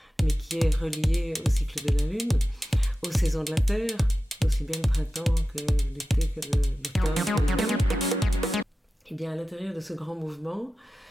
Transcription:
0.19 kick, closed hi-hat
0.30 closed hi-hat
0.51 closed hi-hat
0.61 kick, closed hi-hat
0.72 closed hi-hat
0.93 closed hi-hat
1.04 kick, closed hi-hat
1.14 closed hi-hat
1.35 closed hi-hat
1.46 kick, closed hi-hat
1.57 closed hi-hat
1.78 closed hi-hat
1.88 kick, closed hi-hat
1.99 closed hi-hat
2.20 closed hi-hat
2.30 kick, closed hi-hat
2.41 closed hi-hat
2.62 closed hi-hat
2.73 kick, closed hi-hat
2.83 closed hi-hat
3.04 closed hi-hat
3.15 kick, closed hi-hat
3.26 closed hi-hat
3.47 closed hi-hat
3.57 kick, closed hi-hat
3.68 closed hi-hat
3.89 closed hi-hat
3.99 kick, closed hi-hat
4.10 closed hi-hat
4.31 closed hi-hat
4.42 kick, closed hi-hat
4.52 closed hi-hat
4.73 closed hi-hat
4.84 kick, closed hi-hat
4.95 closed hi-hat
5.16 closed hi-hat
5.26 kick, closed hi-hat
5.37 closed hi-hat
5.58 closed hi-hat
5.68 kick, closed hi-hat
5.79 closed hi-hat
6.00 closed hi-hat
6.11 kick, closed hi-hat
6.21 closed hi-hat
6.42 closed hi-hat
6.53 kick, closed hi-hat
6.64 closed hi-hat
6.85 closed hi-hat
6.95 F#3 C#4, kick, closed hi-hat
7.06 closed hi-hat, high bongo
7.16 F3, open hi-hat
7.27 G#3, closed hi-hat
7.37 kick, closed hi-hat, high bongo
7.48 F#3, closed hi-hat
7.59 A3, open hi-hat, high bongo
7.69 G#3, closed hi-hat
7.80 kick, closed hi-hat
7.90 F#3, closed hi-hat, high bongo
8.01 open hi-hat
8.11 closed hi-hat, high bongo
8.22 G#3, kick, closed hi-hat
8.33 closed hi-hat
8.43 open hi-hat, high bongo
8.54 G#3, closed hi-hat

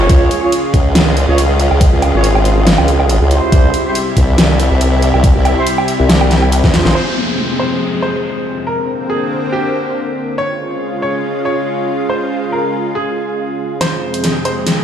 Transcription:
Already playing: F4 G#4 C#5
0.09 C#2 C#3 G#3 F4, kick, closed hi-hat
0.31 closed hi-hat
0.43 F4 G#4 C#5
0.52 closed hi-hat
0.74 C#2, kick, closed hi-hat
0.95 C#2, snare, closed hi-hat
1.17 closed hi-hat
1.28 C#2 F4 G#4 C#5
1.38 closed hi-hat
1.60 closed hi-hat
1.71 C#2, low woodblock
1.81 kick, closed hi-hat
1.93 C#2
2.02 closed hi-hat, low woodblock
2.14 G#1 F4 G#4 C#5
2.24 closed hi-hat
2.35 low woodblock
2.45 closed hi-hat
2.67 snare, closed hi-hat
2.78 C#2, low woodblock
2.88 closed hi-hat
3.00 low woodblock
3.09 closed hi-hat
3.21 C#2
3.31 E4 G4 C5, closed hi-hat
3.52 C2 C3 G3 E4, kick, closed hi-hat
3.74 closed hi-hat
3.85 E4 G4 C5
3.95 closed hi-hat
4.17 C2, kick, closed hi-hat
4.38 C2, snare, closed hi-hat
4.60 closed hi-hat
4.71 C2
4.81 closed hi-hat
5.02 closed hi-hat
5.14 C2, low woodblock
5.24 kick, closed hi-hat
5.35 C2
5.45 closed hi-hat, low woodblock
5.57 E4 G4 C5
5.67 closed hi-hat
5.78 low woodblock
5.88 closed hi-hat
6.00 C2
6.09 snare, closed hi-hat
6.21 low woodblock
6.31 snare, closed hi-hat
6.42 low woodblock
6.52 closed hi-hat
6.64 E2, kick, snare
6.74 F4 G#4 C5, snare, closed hi-hat
6.85 A#1, snare
6.95 F2 C3 G#3 C5, downlifter
7.60 C5
8.02 C5
8.67 D3 A#3 C4 A#4
9.10 G#4
9.52 G4
10.38 C#3 G#3 F4 C#5
11.02 C#5
11.45 C#5
12.10 C5
12.52 A#4
12.95 G#4
13.81 F2 C3 G#3 C5, snare, closed hi-hat, riser
14.14 closed hi-hat
14.24 snare, closed hi-hat
14.45 C5, closed hi-hat
14.67 snare, closed hi-hat

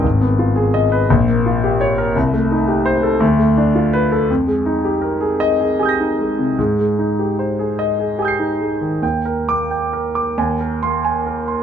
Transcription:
0.04 G#1
0.21 B3
0.39 F4
0.56 G#4
0.74 D#5
0.92 B4
1.10 A#1
1.29 A#3
1.46 F4
1.64 G4
1.81 C#5
1.98 A#4
2.16 C2
2.33 A3
2.51 D#4
2.68 G4
2.86 C5
3.03 A4
3.20 D2
3.39 A3
3.57 D4
3.75 F4
3.93 B4
4.12 A4
4.30 F2
4.47 G#3
4.66 D#4
4.85 G4
5.01 A#4
5.21 G#4
5.40 D#5
5.60 G#4
5.79 G4 G#5 D#6
5.85 G6 A#6
6.00 D#4
6.19 G#3
6.39 C3
6.59 G#2
6.79 G#3
6.99 D#4
7.19 G4
7.39 C5
7.59 G#4
7.79 D#5
7.99 G#4
8.19 G4 G#5 D#6
8.25 G6 C7
8.39 D#4
8.60 G#3
8.81 D#3
9.02 D#2 G5
9.25 A#4
9.48 A#3 D6
9.71 G5
9.93 A#4
10.15 D6
10.38 D#2 G#5
10.61 A#4
10.83 A#3 C6
11.05 G#5
11.27 A#4
11.48 C6

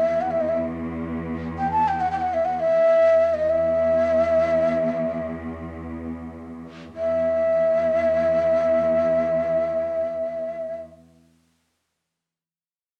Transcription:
Already playing: E2 E5
0.21 F#5
0.31 E5
0.41 D#5
0.49 E5
1.58 G5
1.71 A5
1.88 G5
2.00 F#5
2.11 G5
2.21 F#5
2.34 E5
2.45 F#5
2.60 E5
2.75 E2
3.34 D#5
3.50 E5
6.96 E2 E5

